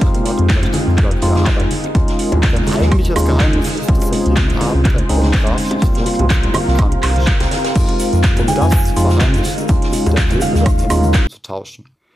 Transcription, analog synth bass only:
0, 0, Header, 1, 2, 480
1, 0, Start_track
1, 0, Key_signature, -4, "minor"
1, 0, Tempo, 483871
1, 13, Time_signature, 4, 2, 24, 8
1, 11181, End_track
2, 0, Start_track
2, 0, Title_t, "Analog synth bass"
2, 0, Program_c, 0, 38
2, 13, Note_on_c, 0, 41, 93
2, 92, Note_off_c, 0, 41, 0
2, 383, Note_on_c, 0, 41, 82
2, 664, Note_off_c, 0, 41, 0
2, 863, Note_on_c, 0, 41, 83
2, 1144, Note_off_c, 0, 41, 0
2, 1213, Note_on_c, 0, 41, 84
2, 1501, Note_off_c, 0, 41, 0
2, 1584, Note_on_c, 0, 41, 86
2, 1650, Note_off_c, 0, 41, 0
2, 1933, Note_on_c, 0, 39, 95
2, 2012, Note_off_c, 0, 39, 0
2, 2303, Note_on_c, 0, 39, 84
2, 2584, Note_off_c, 0, 39, 0
2, 2783, Note_on_c, 0, 39, 84
2, 3064, Note_off_c, 0, 39, 0
2, 3133, Note_on_c, 0, 39, 86
2, 3421, Note_off_c, 0, 39, 0
2, 3504, Note_on_c, 0, 39, 89
2, 3570, Note_off_c, 0, 39, 0
2, 3853, Note_on_c, 0, 37, 95
2, 3932, Note_off_c, 0, 37, 0
2, 4223, Note_on_c, 0, 37, 83
2, 4504, Note_off_c, 0, 37, 0
2, 4703, Note_on_c, 0, 37, 85
2, 4984, Note_off_c, 0, 37, 0
2, 5053, Note_on_c, 0, 37, 89
2, 5341, Note_off_c, 0, 37, 0
2, 5423, Note_on_c, 0, 37, 88
2, 5490, Note_off_c, 0, 37, 0
2, 5773, Note_on_c, 0, 36, 91
2, 5852, Note_off_c, 0, 36, 0
2, 6143, Note_on_c, 0, 36, 81
2, 6424, Note_off_c, 0, 36, 0
2, 6623, Note_on_c, 0, 36, 88
2, 6904, Note_off_c, 0, 36, 0
2, 6972, Note_on_c, 0, 36, 96
2, 7261, Note_off_c, 0, 36, 0
2, 7343, Note_on_c, 0, 36, 100
2, 7410, Note_off_c, 0, 36, 0
2, 7693, Note_on_c, 0, 41, 93
2, 7772, Note_off_c, 0, 41, 0
2, 8063, Note_on_c, 0, 41, 83
2, 8344, Note_off_c, 0, 41, 0
2, 8543, Note_on_c, 0, 41, 85
2, 8824, Note_off_c, 0, 41, 0
2, 8892, Note_on_c, 0, 41, 89
2, 9181, Note_off_c, 0, 41, 0
2, 9263, Note_on_c, 0, 41, 88
2, 9329, Note_off_c, 0, 41, 0
2, 9613, Note_on_c, 0, 39, 96
2, 9692, Note_off_c, 0, 39, 0
2, 9983, Note_on_c, 0, 39, 85
2, 10264, Note_off_c, 0, 39, 0
2, 10463, Note_on_c, 0, 39, 86
2, 10744, Note_off_c, 0, 39, 0
2, 10813, Note_on_c, 0, 39, 88
2, 11101, Note_off_c, 0, 39, 0
2, 11181, End_track
0, 0, End_of_file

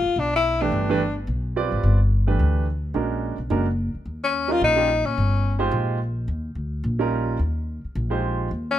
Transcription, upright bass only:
0, 0, Header, 1, 3, 480
1, 0, Start_track
1, 0, Tempo, 277521
1, 1263, Time_signature, 4, 2, 24, 8
1, 15200, End_track
2, 0, Start_track
2, 0, Title_t, "Upright bass"
2, 0, Program_c, 0, 32
2, 277, Note_on_c, 0, 35, 83
2, 1201, Note_off_c, 0, 35, 0
2, 1242, Note_on_c, 0, 31, 81
2, 2163, Note_off_c, 0, 31, 0
2, 2199, Note_on_c, 0, 35, 83
2, 2917, Note_off_c, 0, 35, 0
2, 2971, Note_on_c, 0, 32, 67
2, 3162, Note_off_c, 0, 32, 0
2, 3173, Note_on_c, 0, 31, 85
2, 4089, Note_off_c, 0, 31, 0
2, 4140, Note_on_c, 0, 38, 84
2, 5053, Note_off_c, 0, 38, 0
2, 5086, Note_on_c, 0, 34, 69
2, 5801, Note_off_c, 0, 34, 0
2, 5846, Note_on_c, 0, 35, 66
2, 6039, Note_off_c, 0, 35, 0
2, 6055, Note_on_c, 0, 30, 86
2, 6765, Note_off_c, 0, 30, 0
2, 7013, Note_on_c, 0, 39, 71
2, 7929, Note_off_c, 0, 39, 0
2, 7982, Note_on_c, 0, 34, 88
2, 8689, Note_off_c, 0, 34, 0
2, 8730, Note_on_c, 0, 46, 67
2, 8921, Note_off_c, 0, 46, 0
2, 8953, Note_on_c, 0, 31, 89
2, 9860, Note_off_c, 0, 31, 0
2, 9884, Note_on_c, 0, 34, 92
2, 10805, Note_off_c, 0, 34, 0
2, 10857, Note_on_c, 0, 39, 83
2, 11306, Note_off_c, 0, 39, 0
2, 11334, Note_on_c, 0, 38, 72
2, 11784, Note_off_c, 0, 38, 0
2, 11823, Note_on_c, 0, 34, 86
2, 12736, Note_off_c, 0, 34, 0
2, 12786, Note_on_c, 0, 39, 80
2, 13493, Note_off_c, 0, 39, 0
2, 13757, Note_on_c, 0, 34, 89
2, 14664, Note_off_c, 0, 34, 0
2, 14719, Note_on_c, 0, 39, 78
2, 15200, Note_off_c, 0, 39, 0
2, 15200, End_track
3, 0, Start_track
3, 0, Title_t, "Muted upright bass strokes"
3, 98, Note_on_c, 9, 29, 36
3, 271, Note_off_c, 9, 29, 0
3, 6823, Note_on_c, 9, 29, 41
3, 6996, Note_off_c, 9, 29, 0
3, 13568, Note_on_c, 9, 29, 36
3, 13741, Note_off_c, 9, 29, 0
3, 15200, End_track
0, 0, End_of_file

